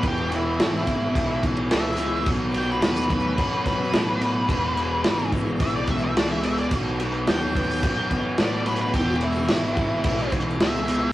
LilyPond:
<<
  \new Staff \with { instrumentName = "Lead electric guitar" } { \time 4/4 \key b \mixolydian \tempo 4 = 108 g'8 e'2 r8 e''4 | r8 g''16 b'4.~ b'16 b'4.~ | b'4. r8 e''16 d''16 e''16 e''16 d''16 e''16 e''16 d''16 | r4 g''2 d''8 b'16 b'16 |
g'8 e'2 r8 e''4 | }
  \new Staff \with { instrumentName = "Overdriven electric guitar" } { \clef bass \time 4/4 \key b \mixolydian <e, b, e>8 <e, b, e>8 <e, b, e>8 <e, b, e>8 <e, b, e>8 <e, b, e>8 <e, b, e>8 <e, b, e>8 | <b, fis b>8 <b, fis b>8 <b, fis b>8 <b, fis b>8 <b, fis b>8 <b, fis b>8 <b, fis b>8 <b, fis b>8 | <e, b, e>8 <e, b, e>8 <e, b, e>8 <e, b, e>8 <e, b, e>8 <e, b, e>8 <e, b, e>8 <e, b, e>8 | <b, fis b>8 <b, fis b>8 <b, fis b>8 <b, fis b>8 <b, fis b>8 <b, fis b>8 <b, fis b>8 <b, fis b>8 |
<e, b, e>8 <e, b, e>8 <e, b, e>8 <e, b, e>8 <e, b, e>8 <e, b, e>8 <e, b, e>8 <e, b, e>8 | }
  \new Staff \with { instrumentName = "Picked electric bass" } { \clef bass \time 4/4 \key b \mixolydian e,,4 gis,,4 b,,4 cis,4 | b,,4 dis,4 fis,4 a,4 | e,,4 gis,,4 b,,4 cis,4 | b,,4 dis,4 fis,4 a,4 |
e,,4 gis,,4 b,,4 cis,4 | }
  \new DrumStaff \with { instrumentName = "Drums" } \drummode { \time 4/4 <cymc bd>8 cymc8 <cymc sn>8 <cymc bd>8 <cymc bd>8 <cymc bd>8 <cymc sn>8 cymc8 | <cymc bd>8 cymc8 <cymc sn>8 <cymc bd>8 <cymc bd>8 <cymc bd>8 <cymc sn>8 cymc8 | <cymc bd>8 cymc8 <cymc sn>8 <cymc bd>8 <cymc bd>8 <cymc bd>8 <cymc sn>8 cymc8 | <cymc bd>8 cymc8 <cymc sn>8 <cymc bd>8 <cymc bd>8 <cymc bd>8 <cymc sn>8 cymc8 |
<cymc bd>8 cymc8 <cymc sn>8 <cymc bd>8 <cymc bd>8 <cymc bd>8 <cymc sn>8 cymc8 | }
>>